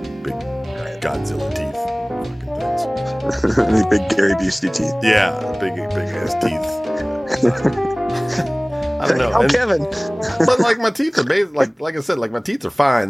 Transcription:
Already playing: grand piano D3 G3 C4 F4
0.03 upright bass D2, hi-hat pedal, ride
0.28 trombone A#3, ride
0.39 upright bass C2, trombone C4, ride
0.64 trombone G3, kick, crash
0.76 upright bass A#1, hi-hat pedal
1.02 trombone A#3
1.13 upright bass G#1, grand piano D#3 G#3 C#4 F#4, ride
1.38 trombone C#4, snare
1.49 upright bass D#2, trombone D#4, hi-hat pedal, ride
1.73 trombone A#3, muted upright bass stroke, ride
1.85 upright bass C#2, ride
1.98 upright bass B1
2.10 upright bass G#1, grand piano G#3 B3 D4 F4, trombone B3
2.22 upright bass B1, hi-hat pedal, ride
2.47 trombone D4
2.59 upright bass A#1, grand piano A#3 D#4 G#4 C5, trombone F4, ride
2.84 trombone C4
2.95 upright bass C2, hi-hat pedal, ride
3.20 trombone C#4, ride
3.32 upright bass C#2, ride
3.46 snare
3.57 grand piano A#3 D#4 G#4 C5, trombone F4, snare
3.70 upright bass F2, trombone F#4, hi-hat pedal, ride
3.93 trombone C#4, kick, crash
4.07 upright bass A2
4.30 trombone E4, muted upright bass stroke, kick
4.42 upright bass C#3, hi-hat pedal, ride
4.66 grand piano B3 E4 A4 C#5, ride
4.79 upright bass B2, trombone C#4
5.04 trombone B3
5.16 upright bass A2, hi-hat pedal, ride
5.40 grand piano A#3 D#4 G#4 D#5, trombone B3, ride
5.52 upright bass G#2, ride
5.56 trombone A#3
5.78 trombone G#3
5.89 upright bass G2, hi-hat pedal, ride
6.13 grand piano A#3 D#4 G#4 C5, ride
6.25 upright bass F2, trombone F4, ride
6.51 trombone D#4
6.62 upright bass D#2, hi-hat pedal, ride
6.85 grand piano A3 D4 G4 C5, trombone D#4, ride
6.99 upright bass D2, trombone D4, ride
7.22 trombone C4, muted upright bass stroke
7.34 upright bass C2, hi-hat pedal, ride
7.59 grand piano B3 D4 F4 G#4, ride
7.72 upright bass G1, trombone G4, ride
7.96 grand piano B3 D4 F4 G4, trombone F4
8.08 upright bass B1, hi-hat pedal, ride
8.33 trombone F4, ride
8.44 upright bass C2, trombone D#4, ride
8.70 trombone D4
8.82 upright bass D2, hi-hat pedal, ride
9.05 grand piano F3 A#3 D#4 G4, muted upright bass stroke
9.18 upright bass C2, ride
9.54 upright bass D#2, hi-hat pedal, ride
9.80 trombone G3
9.91 upright bass F2, grand piano F3 A#3 D#4 G4, trombone G#3, ride
10.17 trombone A3
10.28 upright bass G#2, trombone A#3, snare, hi-hat pedal, ride
10.53 grand piano G#3, kick, ride

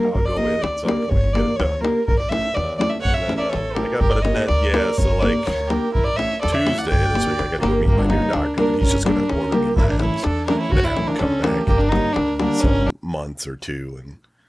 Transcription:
Already playing: fiddle A#4
0.03 davul high
0.13 upright bass G1, fiddle A#4, davul low
0.25 fiddle D5, davul high
0.36 nylon-string guitar A#3 D4 G4 A#4, fiddle D#5
0.52 davul high
0.62 upright bass D2, fiddle D5, davul high
0.76 davul high
0.85 nylon-string guitar A#3 D4 G4 A#4, fiddle D5, davul high
1.09 upright bass G1, fiddle C#5, davul low
1.24 davul high
1.33 nylon-string guitar A#3 D4 G4 A#4, fiddle D5, davul high
1.48 davul high
1.56 upright bass D2, fiddle C#5, davul high
1.73 davul high
1.80 nylon-string guitar A#3 D4 G4 A#4, fiddle A#4
1.84 davul high
2.06 upright bass A1, fiddle A#4, davul low
2.19 fiddle D5, davul high
2.29 nylon-string guitar A3 C#4 E4 A4, fiddle E5, davul high
2.46 davul high
2.54 upright bass E2, fiddle D5, davul high
2.69 davul high
2.78 nylon-string guitar A3 C#4 E4 A4, fiddle D5, davul high
2.90 fiddle E5
3.01 violin C#5, fiddle F#5, davul low
3.06 upright bass A1
3.14 violin C#5, fiddle E5
3.18 davul high
3.28 nylon-string guitar A3 C#4 E4 A4, davul high
3.36 violin A#4 C#5, fiddle D5 E5
3.41 davul high
3.49 violin A4, fiddle C#5, davul high
3.55 upright bass A1
3.65 davul high
3.73 nylon-string guitar A3 C#4 E4, violin G4, fiddle A#4, davul high
3.78 nylon-string guitar A4
3.97 violin G4, fiddle A#4, davul low
4.01 upright bass G1
4.10 violin A#4, fiddle D5, davul high
4.22 nylon-string guitar A#3 D4, violin C#5, fiddle D#5, davul high
4.26 nylon-string guitar G4 A#4
4.37 davul high
4.48 upright bass D2, violin A#4, fiddle D5, davul high
4.62 davul high
4.71 nylon-string guitar A#3 D4 G4, violin A#4, fiddle D5, davul high
4.75 nylon-string guitar A#4
4.94 upright bass G1, violin A#4, fiddle C#5
4.99 davul low
5.11 davul high
5.20 nylon-string guitar A#3 D4 G4 A#4, violin A#4, fiddle D5, davul high
5.35 davul high
5.45 upright bass D2, violin A#4, fiddle C#5, davul high
5.60 davul high
5.67 nylon-string guitar A#3 D4 G4, violin G4, fiddle A#4, davul high
5.72 nylon-string guitar A#4
5.92 violin E4, fiddle A#4, davul low
5.96 upright bass A1
6.04 violin A#4, fiddle D5, davul high
6.16 nylon-string guitar A3 C#4 E4 A4, violin C#5, fiddle E5, davul high
6.32 davul high
6.41 upright bass E2, violin A4, fiddle D5, davul high
6.52 violin C#5, fiddle E5, davul high
6.65 nylon-string guitar A3 C#4 E4 A4, davul high
6.77 violin D5, fiddle F#5
6.88 upright bass G1, violin D5, fiddle G5, davul low
7.04 davul high
7.14 nylon-string guitar A#3 D4 G4 A#4, davul high
7.39 upright bass A1, davul high
7.60 upright bass G1, fiddle A#3, nylon-string guitar A#3 D4 G4 A#4, violin G4, davul high
7.75 davul high
7.86 upright bass G1, fiddle A#3, violin G4, davul low
7.97 fiddle D4, violin A#4, davul high
8.08 nylon-string guitar G3 A#3 D4 G4 A#4, fiddle D#4, violin C#5, davul high
8.22 davul high
8.32 upright bass D2, fiddle D4, violin A#4, davul high
8.46 davul high
8.55 nylon-string guitar G3 A#3 D4 G4, fiddle D4, violin A#4, davul high
8.59 nylon-string guitar A#4
8.78 fiddle C#4, violin A#4, davul low
8.83 upright bass G1
8.95 davul high
9.03 nylon-string guitar G3 A#3 D4 G4 A#4, fiddle D4, violin A#4, davul high
9.19 davul high
9.28 upright bass D2, fiddle C#4, violin A#4, davul high
9.41 davul high
9.52 nylon-string guitar G3 A#3 D4 G4 A#4, fiddle A#3, violin G4, davul high
9.76 upright bass A1, fiddle A#3, violin E4, davul low
9.88 fiddle D4, violin A#4, davul high
9.99 nylon-string guitar E3 A3 C#4 E4 A4, fiddle E4, violin C#5, davul high
10.12 davul high
10.22 upright bass E2, fiddle D4, violin A4, davul high
10.37 davul high
10.46 nylon-string guitar E3 A3 C#4 E4 A4, fiddle D4, violin A#4, davul high
10.58 fiddle E4, violin C#5
10.70 upright bass A1, fiddle F#4, violin C#5, davul low
10.83 fiddle E4, violin C#5
10.96 nylon-string guitar E3 A3 C#4 E4 A4, davul high
11.06 fiddle D4, violin A#4, davul high
11.18 upright bass E2, fiddle C#4, violin A4, davul high
11.32 davul high
11.42 nylon-string guitar E3 A3 C#4 E4 A4, fiddle A#3, violin G4, davul high
11.56 davul high
11.65 upright bass G1, fiddle A#3, violin G4, davul low
11.78 fiddle D4, violin A#4, davul high
11.89 nylon-string guitar D3 G3 A#3 D4 G4, fiddle D#4, violin C#5, davul high
12.05 davul high
12.13 upright bass D2, fiddle D4, violin A#4, davul high
12.28 davul high
12.38 nylon-string guitar D3 G3 A#3 D4 G4, fiddle D4, violin A#4, davul high
12.61 upright bass G1, fiddle C#4, violin A#4, davul low
12.86 nylon-string guitar D3, fiddle D4

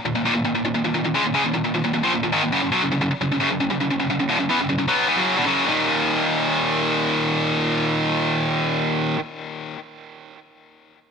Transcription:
0.05 distorted electric guitar D#2 A#2
0.15 distorted electric guitar D#2 A#2
0.25 distorted electric guitar D#2 A#2
0.35 distorted electric guitar D#2 A#2
0.45 distorted electric guitar D#2 A#2
0.55 distorted electric guitar D#2 A#2
0.65 distorted electric guitar D#2 A#2
0.74 distorted electric guitar D#2 A#2
0.84 distorted electric guitar D#2 A#2
0.94 distorted electric guitar D#2 A#2
1.04 distorted electric guitar D#2 A#2
1.14 distorted electric guitar C#3 G#3
1.24 distorted electric guitar D#2 A#2
1.34 distorted electric guitar C#3 G#3
1.44 distorted electric guitar D#2 A#2
1.53 distorted electric guitar D#2 A#2
1.64 distorted electric guitar D#2 A#2
1.74 distorted electric guitar D#2 A#2
1.84 distorted electric guitar D#2 A#2
1.93 distorted electric guitar D#2 A#2
2.03 distorted electric guitar A#2 F3
2.14 distorted electric guitar D#2 A#2
2.23 distorted electric guitar D#2 A#2
2.32 distorted electric guitar G#2 D#3
2.43 distorted electric guitar D#2 A#2
2.52 distorted electric guitar F#2 C#3
2.62 distorted electric guitar F#2 C#3
2.72 distorted electric guitar B2 F#3
2.82 distorted electric guitar F#2 C#3
2.92 distorted electric guitar F#2 C#3
3.01 distorted electric guitar F#2 C#3
3.11 muted distorted electric guitar stroke
3.21 distorted electric guitar F#2 C#3
3.32 distorted electric guitar F#2 C#3
3.40 distorted electric guitar F#2 C#3
3.50 distorted electric guitar F#2 C#3
3.60 distorted electric guitar F#2 C#3
3.70 distorted electric guitar F#2 C#3
3.80 distorted electric guitar F#2 C#3
3.90 distorted electric guitar F#2 C#3
4.00 distorted electric guitar F#2 C#3
4.10 distorted electric guitar F#2 C#3
4.20 distorted electric guitar F#2 C#3
4.29 distorted electric guitar E2 B2
4.40 distorted electric guitar F#2 C#3
4.50 distorted electric guitar E3 B3
4.60 distorted electric guitar F#2 C#3
4.69 distorted electric guitar F#2 C#3
4.78 distorted electric guitar F#2 C#3
4.88 distorted electric guitar B2 F#3 B3
5.08 distorted electric guitar E3 B3
5.16 distorted electric guitar F#2 C#3 F#3
5.37 distorted electric guitar E2 B2
5.46 distorted electric guitar F#2 C#3 F#3
5.65 distorted electric guitar D#2 A#2 D#3

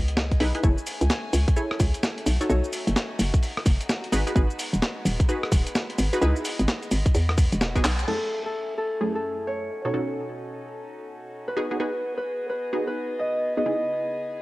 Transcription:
Already playing: fm bass C#2, violin section B3 G#4 D#5, synth stab D#4 E4 G#4 B4
0.08 closed hi-hat
0.17 snare
0.31 kick, closed hi-hat
0.40 fm bass B1, synth stab D#4 E4 G#4 B4, open hi-hat
0.55 synth stab D#4 E4 G#4 B4, closed hi-hat
0.63 fm bass F#1, violin section A3 C#4 G#5, synth stab E4 G#4 A4 C#5, kick, shaker
0.78 shaker
0.87 open hi-hat, shaker
1.01 fm bass C#2, closed hi-hat, shaker
1.10 snare, shaker
1.33 fm bass C#2, open hi-hat, shaker
1.48 kick, closed hi-hat, shaker
1.56 synth stab E4 G#4 A4 C#5, shaker
1.71 cross-stick
1.80 fm bass C#2, kick, open hi-hat, shaker
1.94 closed hi-hat, shaker
2.03 snare, shaker
2.18 closed hi-hat
2.26 fm bass B1, violin section C#4 D#4 F#4, open hi-hat, shaker
2.41 synth stab D#4 F#4 A4 C#5, closed hi-hat, shaker
2.49 fm bass B1, synth stab D#4 F#4 A4 C#5, shaker
2.64 shaker
2.73 open hi-hat, shaker
2.87 fm bass F#1, closed hi-hat, shaker
2.96 snare, shaker
3.19 fm bass F#1, open hi-hat, shaker
3.34 kick, closed hi-hat, shaker
3.43 open hi-hat, shaker
3.57 cross-stick
3.66 fm bass F#1, kick, open hi-hat, shaker
3.81 closed hi-hat, shaker
3.89 snare, shaker
4.04 closed hi-hat
4.12 fm bass G#1, violin section G#3 B3, synth stab D#4 F#4 G#4 B4, open hi-hat, shaker
4.27 synth stab D#4 F#4 G#4 B4, closed hi-hat, shaker
4.36 fm bass G#1, synth stab D#4 F#4 G#4 B4, kick, shaker
4.50 shaker
4.59 open hi-hat, shaker
4.73 fm bass D#1, closed hi-hat, shaker
4.82 snare, shaker
5.05 fm bass D#1, open hi-hat, shaker
5.20 kick, closed hi-hat, shaker
5.29 synth stab D#4 F#4 G#4 B4, shaker
5.43 cross-stick
5.52 fm bass D#1, kick, open hi-hat, shaker
5.67 closed hi-hat, shaker
5.75 snare, shaker
5.90 closed hi-hat
5.98 fm bass G#1, open hi-hat, shaker
6.13 synth stab D#4 F#4 G#4 B4, closed hi-hat, shaker
6.22 fm bass C#2, synth stab D#4 E4 G#4 B4, violin section D#5, shaker
6.36 shaker
6.45 open hi-hat, shaker
6.59 fm bass G#1, closed hi-hat, shaker
6.68 snare, shaker
6.83 closed hi-hat, shaker
6.91 fm bass G#1, open hi-hat, shaker
7.06 kick, closed hi-hat, shaker
7.15 fm bass E2, violin section B3 F#4, open hi-hat, shaker
7.29 cross-stick
7.38 kick, open hi-hat, shaker
7.53 fm bass E1, closed hi-hat, shaker
7.61 snare, shaker
7.76 synth stab B3 D#4 F#4 G#4, kick, cross-stick, closed hi-hat, shaker
7.85 fm bass B1, clap, open hi-hat, shaker
7.99 closed hi-hat, shaker
8.07 synth stab F#2 A3 C#4 E4 G#4, violin section A3 C#4 E4 G#4, harp A4, crash
8.46 harp A4
8.78 harp A4
9.01 synth stab F#2 A3 C#4 E4 G#4
9.15 harp A4
9.47 harp C#5
9.70 violin section D#4 F#4 A4
9.85 synth stab B2 C#4 D#4 F#4 A4, harp C#5
9.94 synth stab B2 C#4 D#4 F#4 A4
11.48 harp B4
11.56 violin section B3 G#4 D#5, synth stab B3 D#4 F#4 G#4
11.71 synth stab B3 D#4 F#4 G#4
11.80 synth stab B3 D#4 F#4 G#4, harp B4
12.17 harp B4
12.50 harp B4
12.73 synth stab B3 D#4 F#4 G#4
12.87 harp B4
13.19 harp D#5
13.57 synth stab B3 D#4 F#4 G#4, harp D#5
13.66 synth stab C#3 B3 D#4 E4 G#4, violin section G#4

